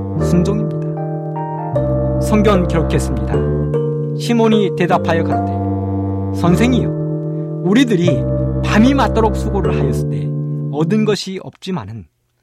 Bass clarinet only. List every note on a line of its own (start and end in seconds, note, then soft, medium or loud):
0.00 0.14 G2 loud
0.18 0.52 D#2 medium
1.76 3.30 C2 loud
3.33 3.67 D2 loud
4.92 6.45 G2 loud
6.49 6.83 D#2 loud
8.07 9.61 C2 loud
9.65 9.99 D2 loud